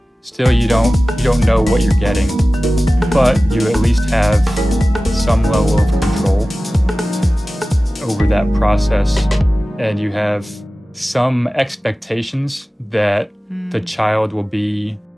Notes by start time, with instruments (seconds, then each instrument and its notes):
0.46 sub bass G#1, marimba G#3, kick, closed hi-hat, shaker
0.61 shaker
0.70 synth stab B3 D#4 F#4 A#4, open hi-hat
0.84 marimba B3, closed hi-hat, high conga, shaker
0.94 kick, closed hi-hat, high conga, shaker
1.08 marimba D#3, cross-stick, shaker
1.18 sub bass F#1, open hi-hat, high conga
1.32 closed hi-hat, shaker
1.42 marimba F#3, kick, closed hi-hat, low conga, shaker
1.57 synth stab B3 D#4 F#4 A#4, shaker
1.66 sub bass G#1, marimba G#3, synth stab B3 D#4 F#4 A#4, open hi-hat, high conga, low conga
1.80 closed hi-hat, shaker
1.90 marimba G#3, kick, closed hi-hat, shaker
2.05 synth stab B3 D#4 F#4 A#4, low conga, shaker
2.15 sub bass B1, open hi-hat
2.29 marimba B3, closed hi-hat, low conga, shaker
2.39 sub bass G#1, kick, closed hi-hat, shaker
2.53 marimba D#3, shaker
2.63 synth stab B3 D#4 F#4 A#4, open hi-hat
2.77 closed hi-hat, high conga, shaker
2.87 marimba F#3, kick, closed hi-hat, high conga, shaker
3.02 cross-stick, shaker
3.11 sub bass F#1, marimba G#3, cross-stick, open hi-hat, high conga
3.25 closed hi-hat, low conga, shaker
3.35 sub bass D#2, marimba G#3, kick, closed hi-hat, shaker
3.50 synth stab B3 D#4 F#4 A#4, shaker
3.60 open hi-hat
3.74 sub bass G#1, marimba B3, cross-stick, closed hi-hat, low conga, shaker
3.84 kick, closed hi-hat, shaker
3.98 marimba D#3, shaker
4.08 open hi-hat, high conga
4.23 closed hi-hat, shaker
4.32 sub bass G#1, analog synth pad C#3 E3 F#3 A#3 E5, marimba F#3, kick, closed hi-hat, shaker
4.47 djembe slap, djembe tone, shaker
4.56 marimba G#3, synth stab C#4 E4 G#4 A#4, open hi-hat
4.71 closed hi-hat, high conga, djembe tone, shaker
4.81 marimba G#3, kick, closed hi-hat, high conga, shaker
4.95 cross-stick, djembe tone, shaker
5.05 sub bass F#1, open hi-hat, high conga, djembe bass
5.20 marimba A#3, closed hi-hat, shaker
5.29 kick, closed hi-hat, djembe tone, low conga, shaker
5.44 marimba D#3, synth stab C#4 E4 G#4 A#4, shaker
5.53 sub bass G#1, synth stab C#4 E4 G#4 A#4, open hi-hat, high conga, djembe tone, low conga
5.68 closed hi-hat, shaker
5.78 marimba F#3, kick, closed hi-hat, djembe tone, shaker
5.92 synth stab C#4 E4 G#4 A#4, low conga, shaker
6.02 sub bass G#1, marimba G#3, open hi-hat, djembe slap
6.16 closed hi-hat, djembe tone, low conga, shaker
6.26 analog synth pad D#4, kick, closed hi-hat, shaker
6.40 shaker
6.50 open hi-hat
6.65 closed hi-hat, shaker
6.75 kick, closed hi-hat, shaker
6.89 cross-stick, shaker
6.99 cross-stick, open hi-hat
7.13 closed hi-hat, shaker
7.23 kick, closed hi-hat, shaker
7.37 shaker
7.47 open hi-hat
7.61 cross-stick, closed hi-hat, shaker
7.71 kick, closed hi-hat, shaker
7.86 shaker
7.95 open hi-hat
8.09 closed hi-hat, shaker
8.20 sub bass G#1, analog synth pad B2 D#3 F#3 G#3 D#4, marimba G#3, synth stab B3 D#4 F#4 A#4, kick
9.17 snare
9.31 snare
9.41 kick